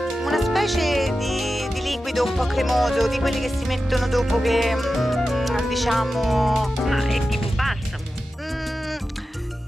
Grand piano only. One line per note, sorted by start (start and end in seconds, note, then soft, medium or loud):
0.30 0.72 A3 medium
0.30 0.72 C4 medium
0.30 0.72 D4 medium
0.30 0.72 F4 medium
0.30 0.72 A4 medium
0.74 1.06 A3 medium
0.74 1.05 C4 medium
0.74 1.06 D4 medium
0.74 1.07 F4 medium
0.74 1.07 A4 medium
1.06 1.96 G#3 medium
1.06 1.96 C4 medium
1.06 1.97 D#4 medium
1.06 1.97 F#4 medium
1.06 1.97 A#4 medium
2.57 2.67 G#3 medium
2.57 2.67 C#4 medium
2.57 2.67 D#4 medium
2.57 2.67 F4 medium
2.57 2.68 C5 medium
3.22 3.63 G#3 medium
3.22 3.63 C#4 medium
3.22 3.63 D#4 medium
3.22 3.63 F4 medium
3.22 3.63 C5 medium
4.30 4.48 G3 medium
4.30 4.48 C4 soft
4.30 4.48 D4 medium
4.30 4.48 D#4 medium
4.30 4.48 A4 medium
4.50 4.78 G#3 medium
4.50 4.79 C#4 medium
4.50 4.79 D#4 medium
4.50 4.79 E4 soft
4.50 4.79 A#4 medium
4.94 5.84 B3 medium
4.94 5.84 C#4 medium
4.94 5.84 D#4 medium
4.94 5.84 F#4 medium
4.94 5.84 A#4 medium
6.77 6.87 B3 medium
6.77 6.87 C#4 medium
6.77 6.87 D#4 medium
6.77 6.87 F#4 medium
6.77 6.87 A4 medium